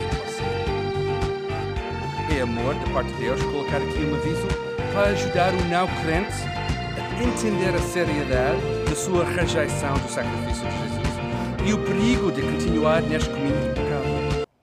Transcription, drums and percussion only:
0.11 kick loud
0.11 snare loud
0.11 clap medium
0.11 closed hi-hat medium
0.11 muted conga soft
0.27 muted conga soft
0.39 open hi-hat medium
0.39 low conga medium
0.52 closed hi-hat medium
0.67 kick loud
0.67 closed hi-hat medium
0.81 muted conga soft
0.94 open hi-hat medium
0.94 high conga medium
1.08 closed hi-hat soft
1.08 high conga medium
1.21 kick loud
1.21 snare loud
1.21 clap loud
1.21 closed hi-hat medium
1.36 muted conga soft
1.50 open hi-hat medium
1.50 low conga medium
1.63 closed hi-hat soft
1.76 kick loud
1.76 closed hi-hat medium
1.91 muted conga soft
2.03 open hi-hat medium
2.03 high conga medium
2.17 closed hi-hat soft
2.30 kick loud
2.30 snare loud
2.30 clap medium
2.30 closed hi-hat medium
2.30 muted conga soft
2.59 open hi-hat medium
2.59 low conga medium
2.72 closed hi-hat medium
2.86 kick loud
2.86 closed hi-hat medium
2.86 muted conga soft
3.13 open hi-hat medium
3.13 high conga medium
3.27 closed hi-hat soft
3.27 high conga medium
3.40 kick loud
3.40 snare loud
3.40 clap medium
3.40 closed hi-hat medium
3.54 muted conga soft
3.68 open hi-hat medium
3.68 low conga medium
3.82 closed hi-hat soft
3.95 kick loud
3.95 closed hi-hat medium
4.09 muted conga soft
4.23 open hi-hat medium
4.23 high conga medium
4.37 closed hi-hat soft
4.49 kick loud
4.49 snare loud
4.49 clap loud
4.49 closed hi-hat medium
4.49 muted conga soft
4.65 muted conga soft
4.78 open hi-hat medium
4.78 low conga medium
4.90 closed hi-hat medium
5.04 kick loud
5.04 closed hi-hat medium
5.20 muted conga soft
5.31 open hi-hat medium
5.31 high conga medium
5.45 closed hi-hat soft
5.45 high conga medium
5.58 kick loud
5.58 snare loud
5.58 clap loud
5.58 closed hi-hat medium
5.58 muted conga soft
5.74 muted conga soft
5.88 open hi-hat medium
5.88 low conga medium
6.01 closed hi-hat soft
6.15 kick loud
6.15 closed hi-hat medium
6.29 muted conga soft
6.42 open hi-hat medium
6.42 high conga medium
6.55 closed hi-hat medium
6.68 kick loud
6.68 snare loud
6.68 clap medium
6.68 closed hi-hat medium
6.84 high conga medium
6.97 open hi-hat medium
6.97 low conga medium
7.09 closed hi-hat medium
7.24 kick loud
7.24 crash loud
7.24 low conga medium
7.51 open hi-hat medium
7.51 high conga medium
7.64 closed hi-hat soft
7.64 high conga medium
7.77 kick loud
7.77 snare loud
7.77 clap medium
7.77 closed hi-hat medium
8.05 open hi-hat medium
8.05 low conga medium
8.19 closed hi-hat soft
8.33 kick loud
8.33 closed hi-hat medium
8.33 muted conga soft
8.60 open hi-hat medium
8.60 high conga medium
8.74 closed hi-hat medium
8.86 kick loud
8.86 snare loud
8.86 clap loud
8.86 closed hi-hat medium
9.01 high conga medium
9.14 open hi-hat medium
9.14 low conga medium
9.27 closed hi-hat medium
9.41 kick loud
9.41 closed hi-hat medium
9.41 muted conga soft
9.41 low conga medium
9.54 muted conga soft
9.67 open hi-hat medium
9.67 high conga medium
9.81 closed hi-hat soft
9.81 high conga medium
9.95 kick loud
9.95 snare loud
9.95 clap loud
9.95 closed hi-hat medium
10.21 open hi-hat medium
10.21 low conga medium
10.37 closed hi-hat medium
10.49 kick loud
10.49 closed hi-hat medium
10.49 muted conga soft
10.76 open hi-hat medium
10.76 high conga medium
10.92 closed hi-hat medium
11.04 kick loud
11.04 snare loud
11.04 clap loud
11.04 closed hi-hat medium
11.04 muted conga soft
11.18 muted conga soft
11.18 high conga medium
11.32 open hi-hat medium
11.32 low conga medium
11.45 closed hi-hat medium
11.59 kick loud
11.59 closed hi-hat medium
11.59 low conga medium
11.85 open hi-hat medium
11.85 high conga medium
11.99 closed hi-hat medium
11.99 high conga medium
12.13 kick loud
12.13 snare loud
12.13 clap loud
12.13 closed hi-hat medium
12.13 muted conga soft
12.39 open hi-hat medium
12.39 low conga medium
12.55 closed hi-hat medium
12.68 kick loud
12.68 closed hi-hat medium
12.68 muted conga soft
12.81 muted conga soft
12.93 open hi-hat medium
12.93 high conga medium
13.09 closed hi-hat medium
13.21 kick loud
13.21 snare loud
13.21 clap loud
13.21 closed hi-hat medium
13.34 high conga medium
13.49 open hi-hat medium
13.49 low conga medium
13.62 closed hi-hat medium
13.76 kick loud
13.76 closed hi-hat medium
13.76 muted conga soft
13.76 low conga medium
13.90 muted conga soft
14.03 open hi-hat medium
14.03 high conga medium
14.16 closed hi-hat soft
14.16 high conga medium
14.30 kick loud
14.30 snare loud
14.30 clap loud
14.30 closed hi-hat medium
14.30 muted conga soft

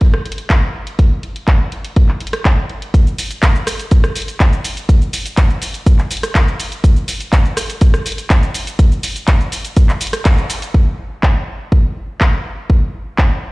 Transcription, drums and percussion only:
0.01 kick loud
0.01 closed hi-hat medium
0.14 cross-stick medium
0.26 closed hi-hat soft
0.32 closed hi-hat medium
0.38 closed hi-hat soft
0.50 kick loud
0.50 clap loud
0.50 closed hi-hat medium
0.87 closed hi-hat soft
0.99 kick loud
0.99 closed hi-hat medium
1.23 closed hi-hat soft
1.36 closed hi-hat soft
1.48 kick loud
1.48 clap loud
1.48 closed hi-hat medium
1.72 closed hi-hat soft
1.85 closed hi-hat soft
1.96 kick loud
1.96 closed hi-hat medium
2.09 clap soft
2.20 closed hi-hat soft
2.27 closed hi-hat medium
2.33 cross-stick medium
2.33 closed hi-hat soft
2.45 kick loud
2.45 clap loud
2.45 closed hi-hat medium
2.70 closed hi-hat soft
2.82 closed hi-hat soft
2.94 kick loud
2.94 closed hi-hat medium
2.94 cabasa soft
3.07 cabasa soft
3.18 open hi-hat loud
3.18 cabasa medium
3.31 closed hi-hat soft
3.31 cabasa soft
3.43 kick loud
3.43 clap loud
3.43 closed hi-hat medium
3.43 cabasa soft
3.56 cabasa soft
3.67 cross-stick medium
3.67 open hi-hat loud
3.67 cabasa medium
3.79 closed hi-hat soft
3.79 cabasa soft
3.91 kick loud
3.91 closed hi-hat medium
3.91 cabasa soft
4.04 cross-stick medium
4.04 cabasa soft
4.16 open hi-hat medium
4.16 cabasa medium
4.22 closed hi-hat medium
4.28 closed hi-hat soft
4.28 cabasa soft
4.40 kick loud
4.40 clap loud
4.40 closed hi-hat medium
4.40 cabasa soft
4.53 cabasa soft
4.64 open hi-hat loud
4.64 cabasa medium
4.77 closed hi-hat soft
4.77 cabasa soft
4.89 kick loud
4.89 closed hi-hat medium
4.89 cabasa soft
5.02 cabasa soft
5.13 open hi-hat loud
5.13 cabasa medium
5.26 closed hi-hat soft
5.26 cabasa soft
5.37 kick loud
5.37 clap loud
5.37 closed hi-hat medium
5.37 cabasa soft
5.50 cabasa soft
5.62 open hi-hat loud
5.62 cabasa medium
5.74 closed hi-hat medium
5.74 cabasa soft
5.86 kick loud
5.86 closed hi-hat medium
5.86 cabasa soft
5.99 clap soft
5.99 cabasa soft
6.11 open hi-hat medium
6.11 cabasa medium
6.17 closed hi-hat medium
6.23 cross-stick medium
6.23 closed hi-hat soft
6.23 cabasa soft
6.35 kick loud
6.35 clap loud
6.35 closed hi-hat medium
6.35 cabasa soft
6.48 cabasa soft
6.60 open hi-hat loud
6.60 cabasa medium
6.72 closed hi-hat medium
6.72 cabasa soft
6.84 kick loud
6.84 closed hi-hat medium
6.84 cabasa soft
6.96 cabasa soft
7.08 open hi-hat loud
7.08 cabasa medium
7.21 closed hi-hat medium
7.21 cabasa soft
7.33 kick loud
7.33 clap loud
7.33 closed hi-hat medium
7.33 cabasa soft
7.45 cabasa soft
7.57 cross-stick medium
7.57 open hi-hat loud
7.57 cabasa medium
7.70 closed hi-hat medium
7.70 cabasa soft
7.81 kick loud
7.81 closed hi-hat medium
7.81 cabasa soft
7.94 cross-stick medium
7.94 cabasa soft
8.06 open hi-hat loud
8.06 cabasa medium
8.12 closed hi-hat medium
8.18 closed hi-hat medium
8.18 cabasa soft
8.30 kick loud
8.30 clap loud
8.30 closed hi-hat medium
8.30 cabasa soft
8.43 cabasa soft
8.54 open hi-hat loud
8.54 cabasa medium
8.67 closed hi-hat medium
8.67 cabasa soft
8.79 kick loud
8.79 closed hi-hat medium
8.79 cabasa soft
8.92 cabasa soft
9.03 open hi-hat loud
9.03 cabasa medium
9.16 closed hi-hat medium
9.16 cabasa soft
9.28 kick loud
9.28 clap loud
9.28 closed hi-hat medium
9.28 cabasa soft
9.40 cabasa soft
9.52 open hi-hat loud
9.52 cabasa medium
9.65 closed hi-hat medium
9.65 cabasa soft
9.77 kick loud
9.77 closed hi-hat medium
9.77 cabasa soft
9.89 clap soft
9.89 cabasa soft
10.01 open hi-hat loud
10.01 cabasa medium
10.07 closed hi-hat medium
10.13 cross-stick medium
10.13 closed hi-hat medium
10.13 cabasa soft
10.25 kick loud
10.25 clap loud
10.25 closed hi-hat medium
10.25 cabasa soft
10.38 cabasa soft
10.50 open hi-hat loud
10.50 cabasa medium
10.62 closed hi-hat medium
10.62 cabasa soft
10.74 kick loud
11.23 kick loud
11.23 clap loud
11.72 kick loud
12.21 kick loud
12.21 clap loud
12.70 kick loud
13.18 kick loud
13.18 clap loud

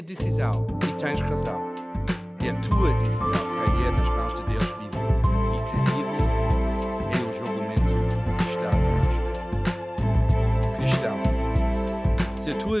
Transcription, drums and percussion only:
0.20 closed hi-hat medium
0.53 closed hi-hat medium
0.82 snare loud
0.82 clap medium
0.82 closed hi-hat medium
1.14 closed hi-hat medium
1.45 closed hi-hat medium
1.77 closed hi-hat medium
2.09 snare loud
2.09 clap medium
2.09 closed hi-hat medium
2.40 closed hi-hat medium
2.71 kick loud
2.71 closed hi-hat loud
3.05 closed hi-hat medium
3.34 snare loud
3.34 clap medium
3.34 closed hi-hat medium
3.67 kick loud
3.67 closed hi-hat medium
3.97 kick loud
3.97 closed hi-hat medium
4.29 closed hi-hat medium
4.61 snare loud
4.61 clap medium
4.61 closed hi-hat medium
4.93 closed hi-hat medium
5.10 kick loud
5.24 kick loud
5.24 closed hi-hat loud
5.58 closed hi-hat medium
5.87 snare loud
5.87 clap medium
5.87 closed hi-hat loud
6.19 kick loud
6.19 snare soft
6.19 closed hi-hat medium
6.50 kick loud
6.50 closed hi-hat medium
6.82 closed hi-hat medium
7.14 snare loud
7.14 clap medium
7.14 closed hi-hat medium
7.46 closed hi-hat medium
7.77 kick loud
7.77 closed hi-hat loud
8.11 closed hi-hat medium
8.40 snare loud
8.40 clap loud
8.40 closed hi-hat medium
8.72 kick loud
8.72 closed hi-hat medium
9.03 kick loud
9.03 closed hi-hat medium
9.35 closed hi-hat medium
9.66 snare loud
9.66 clap medium
9.66 closed hi-hat medium
9.98 closed hi-hat medium
10.15 kick loud
10.29 kick loud
10.29 closed hi-hat loud
10.63 closed hi-hat medium
10.92 snare loud
10.92 clap medium
10.92 closed hi-hat medium
11.24 kick loud
11.24 snare soft
11.24 closed hi-hat medium
11.55 kick loud
11.55 closed hi-hat medium
11.87 closed hi-hat medium
12.05 kick medium
12.19 snare loud
12.19 clap medium
12.19 closed hi-hat medium
12.37 closed hi-hat medium
12.51 closed hi-hat medium

